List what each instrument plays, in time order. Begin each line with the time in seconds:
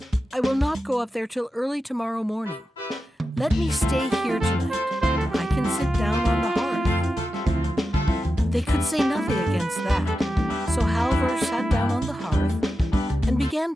0.00 snare, closed hi-hat
0.13 kick, closed hi-hat, muted conga
0.31 closed hi-hat
0.44 snare, high conga
0.61 kick, snare
0.75 closed hi-hat, high conga
0.92 closed hi-hat
2.45 horn section E4 G4 B4
2.76 horn section E4 G4 B4
2.90 snare
3.20 mid tom
3.37 floor tom
3.50 fingered electric bass D2, reed electric piano D3, clean electric guitar A3, kick, crash, muted conga
3.68 reed electric piano C4 E4, horn section F4 A4 C5, muted clean electric guitar stroke, snare, closed hi-hat
3.81 fingered electric bass D2, reed electric piano F3 C4 E4, clean electric guitar G3 C4 F4 A4 E5, kick, closed hi-hat
3.99 horn section A3 F4 A4, closed hi-hat
4.12 trumpet G4, muted clean electric guitar stroke, snare, high conga
4.28 reed electric piano F3 C4 E4, clean electric guitar A3, trumpet F4, muted clean electric guitar stroke, closed hi-hat
4.40 fingered electric bass F2, reed electric piano D3, clean electric guitar A3 C4 F4 A4 F5, horn section F4 A4 C5, trumpet A4, snare, closed hi-hat, low conga
4.59 reed electric piano F3 C4 E4, muted clean electric guitar stroke, closed hi-hat
4.70 horn section A3 F4 A4, trumpet C5, muted clean electric guitar stroke, closed hi-hat, muted conga
4.89 clean electric guitar G3, muted clean electric guitar stroke, snare, closed hi-hat
5.02 fingered electric bass D2, reed electric piano F3 C4 E4, horn section A3 C4 F4, clean electric guitar C4 F4 A4 F5, trumpet C5, kick, closed hi-hat, muted conga
5.18 clean electric guitar F3, trumpet A4, muted clean electric guitar stroke, closed hi-hat
5.30 reed electric piano C4 E4, trumpet G4, muted clean electric guitar stroke, snare, high conga
5.50 reed electric piano D3, fingered electric bass D3, clean electric guitar G3, muted clean electric guitar stroke, kick, high conga
5.64 reed electric piano F3 C4 E4, clean electric guitar C4 F4 A4 E5, muted clean electric guitar stroke, open hi-hat, high conga
5.78 fingered electric bass C#2, clean electric guitar F3, trumpet F4, muted clean electric guitar stroke, closed hi-hat
5.94 fingered electric bass D2, reed electric piano D3, clean electric guitar A3, kick, closed hi-hat, muted conga
6.11 reed electric piano C4 E4, horn section F4 A4 C5, muted clean electric guitar stroke, snare, closed hi-hat
6.24 fingered electric bass D2, reed electric piano F3 C4 E4, clean electric guitar G3 C4 F4 A4 E5, kick, closed hi-hat
6.43 horn section A3 F4 A4, closed hi-hat
6.56 muted clean electric guitar stroke, snare, high conga
6.72 reed electric piano F3 C4 E4, clean electric guitar A3, muted clean electric guitar stroke, closed hi-hat
6.85 fingered electric bass F2, reed electric piano D3, clean electric guitar A3 C4 F4 A4 F5, horn section F4 A4 C5, kick, closed hi-hat, low conga
7.03 reed electric piano F3 C4 E4, muted clean electric guitar stroke, closed hi-hat
7.16 horn section A3 F4 A4, muted clean electric guitar stroke, closed hi-hat, muted conga, low conga
7.33 clean electric guitar G3 C4 F4 A4 E5, snare, closed hi-hat
7.46 fingered electric bass D2, reed electric piano F3 C4 E4, horn section A3 C4 F4, muted clean electric guitar stroke, kick, closed hi-hat, muted conga, low conga
7.64 clean electric guitar F3, muted clean electric guitar stroke, closed hi-hat
7.77 reed electric piano C4 E4, muted clean electric guitar stroke, snare, high conga
7.93 reed electric piano D3, fingered electric bass D3, clean electric guitar G3, horn section A3 F4 A4, muted clean electric guitar stroke, kick, snare, closed hi-hat, high conga
8.07 reed electric piano F3 C4 E4, clean electric guitar C4 F4 A4 E5, muted clean electric guitar stroke, kick, open hi-hat, high conga
8.24 fingered electric bass D#2, clean electric guitar F3, muted clean electric guitar stroke, closed hi-hat
8.37 fingered electric bass E2, reed electric piano E3, clean electric guitar A3, kick, closed hi-hat, muted conga
8.55 reed electric piano B3 D4, muted clean electric guitar stroke, snare, closed hi-hat
8.67 fingered electric bass E2, reed electric piano G3 B3 D4, clean electric guitar G3 D4 G4 B4 E5, kick, closed hi-hat, muted conga
8.86 closed hi-hat
8.98 trumpet G4, muted clean electric guitar stroke, snare, high conga
9.15 reed electric piano G3 B3 D4, clean electric guitar A3, trumpet E4, muted clean electric guitar stroke, closed hi-hat
9.28 reed electric piano E3, clean electric guitar A3 D4 G4 B4 G5, trumpet A4, muted fingered electric bass stroke, snare, open hi-hat, low conga
9.45 fingered electric bass G2, reed electric piano G3 B3 D4, muted clean electric guitar stroke, closed hi-hat
9.58 trumpet B4, muted clean electric guitar stroke, closed hi-hat, muted conga
9.76 clean electric guitar G3, muted clean electric guitar stroke, snare, closed hi-hat
9.89 fingered electric bass E2, reed electric piano G3 B3 D4, trumpet B4, muted clean electric guitar stroke, kick, closed hi-hat, muted conga
10.05 clean electric guitar G3 D4 G4 B4 E5, trumpet A4, closed hi-hat
10.19 reed electric piano E3, trumpet G4, muted clean electric guitar stroke, snare, high conga
10.36 fingered electric bass E3, reed electric piano G3 B3 D4, clean electric guitar A3, muted clean electric guitar stroke, kick, snare, closed hi-hat, high conga
10.49 reed electric piano B3 D4, clean electric guitar D4 G4 B4 E5, muted clean electric guitar stroke, open hi-hat, high conga
10.66 fingered electric bass D#2, clean electric guitar G3, trumpet E4, muted clean electric guitar stroke, closed hi-hat
10.80 fingered electric bass E2, reed electric piano E3, clean electric guitar A3, kick, closed hi-hat, muted conga
10.98 reed electric piano B3 D4, muted clean electric guitar stroke, snare, closed hi-hat
11.10 fingered electric bass E2, clean electric guitar G3 D4 G4 B4 E5, reed electric piano G3 B3 D4, kick, closed hi-hat, muted conga
11.28 closed hi-hat
11.41 muted clean electric guitar stroke, snare, high conga
11.58 reed electric piano G3 B3 D4, clean electric guitar A3, muted clean electric guitar stroke, closed hi-hat
11.71 fingered electric bass G2, reed electric piano E3, clean electric guitar A3 D4 G4 B4 G5, kick, closed hi-hat, low conga
11.88 reed electric piano G3 B3 D4, muted clean electric guitar stroke, closed hi-hat
12.01 muted clean electric guitar stroke, closed hi-hat, muted conga, low conga
12.19 clean electric guitar G3, snare, closed hi-hat
12.32 fingered electric bass E2, reed electric piano G3 B3 D4, clean electric guitar D4 G4 B4 G5, muted clean electric guitar stroke, kick, closed hi-hat, muted conga, low conga
12.49 clean electric guitar A3, muted clean electric guitar stroke, closed hi-hat
12.62 reed electric piano B3 D4, muted clean electric guitar stroke, snare, high conga
12.79 fingered electric bass E3, reed electric piano E3, clean electric guitar G3, muted clean electric guitar stroke, kick, snare, closed hi-hat, high conga
12.92 reed electric piano G3 B3 D4, clean electric guitar D4 G4 B4 E5, muted clean electric guitar stroke, kick, open hi-hat, high conga
13.09 fingered electric bass C#2, clean electric guitar G3, muted clean electric guitar stroke, closed hi-hat
13.22 fingered electric bass D2, reed electric piano D3, clean electric guitar A3, kick, closed hi-hat, muted conga
13.40 reed electric piano C4 E4, horn section F4 A4 C5, muted clean electric guitar stroke, snare, closed hi-hat